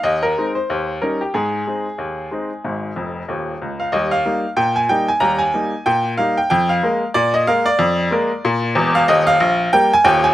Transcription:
X:1
M:2/4
L:1/16
Q:"Swing 16ths" 1/4=93
K:Ab
V:1 name="Upright piano"
e B2 c3 B G | A8- | A4 z3 f | [K:Eb] e f3 g a g a |
b a3 g2 f g | g f3 d e f d- | d6- d f | e f3 g a g a |]
V:2 name="Upright piano" clef=bass
E,,2 [A,CE]2 E,,2 [G,DE]2 | A,,2 [A,CE]2 E,,2 [A,CE]2 | [A,,,A,,]2 [F,,,F,,]2 [E,,,E,,]2 D,,2 | [K:Eb] [E,,G,]2 [G,B,E]2 B,,2 [G,B,E]2 |
[E,,G,]2 [G,B,E]2 B,,2 [G,B,E]2 | F,,2 [A,B,B]2 B,,2 [A,B,B]2 | F,,2 [A,B,B]2 B,,2 [_F,,,_F,,]2 | [E,,,E,,]2 B,,,2 [G,B,B]2 [E,,,E,,]2 |]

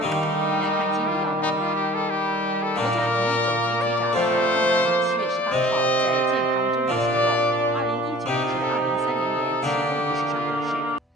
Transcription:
X:1
M:4/4
L:1/16
Q:1/4=88
K:Eblyd
V:1 name="Cornet"
E6 F D E F G A G3 A | B6 d2 c6 d2 | e6 z2 d6 z2 | G F A G A4 G4 F D E D |]
V:2 name="Harpsichord"
[B,EG]16 | [B,DF]8 [CFA]8 | [CE]8 [B,DF]8 | [CE]8 [B,D]8 |]
V:3 name="Harpsichord" clef=bass
E,16 | B,,8 F,6 z2 | C,8 B,,8 | C,8 D,8 |]
V:4 name="Cor anglais"
G,8 G,4 G,4 | B,8 A,4 B,2 z2 | C8 D8 | E8 B,8 |]
V:5 name="Trombone" clef=bass
E,16 | B,,8 F,6 z2 | C,8 B,,8 | C,8 D,8 |]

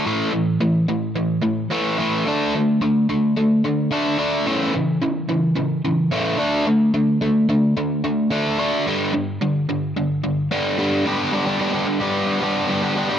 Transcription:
X:1
M:4/4
L:1/16
Q:1/4=109
K:Glyd
V:1 name="Overdriven electric guitar" clef=bass
[A,,E,A,]2 [A,,E,]2 [A,,E,]2 [A,,E,]2 [A,,E,]2 [A,,E,]2 [A,,E,A,]2 [A,,E,A,]2 | [D,A,D]2 [D,A,]2 [D,A,]2 [D,A,]2 [D,A,]2 [D,A,]2 [D,A,D]2 [D,A,D]2 | [C,E,A,]2 [C,E,]2 [C,E,]2 [C,E,]2 [C,E,]2 [C,E,]2 [C,E,A,]2 [D,A,D]2 | [D,A,]2 [D,A,]2 [D,A,]2 [D,A,]2 [D,A,]2 [D,A,]2 [D,A,D]2 [D,A,D]2 |
[G,,D,G,]2 [G,,D,]2 [G,,D,]2 [G,,D,]2 [G,,D,]2 [G,,D,]2 [G,,D,G,]2 [G,,D,G,]2 | [G,,D,G,B,DG]2 [G,B,DG] [G,B,DG] [G,,D,G,B,DG] [G,B,DG]2 [G,B,DG]3 [G,B,DG]2 [G,,D,G,B,DG] [G,B,DG] [G,B,DG] [G,B,DG] |]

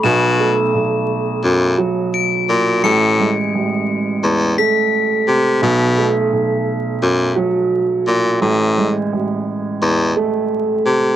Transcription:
X:1
M:4/4
L:1/16
Q:"Swing 16ths" 1/4=86
K:Bdor
V:1 name="Glockenspiel"
e''12 d''2 z2 | c''4- c'' z4 z b'3 z3 | z16 | z16 |]
V:2 name="Baritone saxophone" clef=bass
B,,3 z4 z F,,2 z4 _B,,2 | A,,3 z4 z E,,2 z4 =C,2 | B,,3 z4 z F,,2 z4 _B,,2 | A,,3 z4 z E,,2 z4 =C,2 |]
V:3 name="Grand piano" clef=bass
B,,,2 A,2 B,,,6 F,6 | A,,,2 G,2 A,,,6 A,6 | B,,,2 A,2 B,,,6 F,6 | A,,,2 G,2 A,,,6 A,6 |]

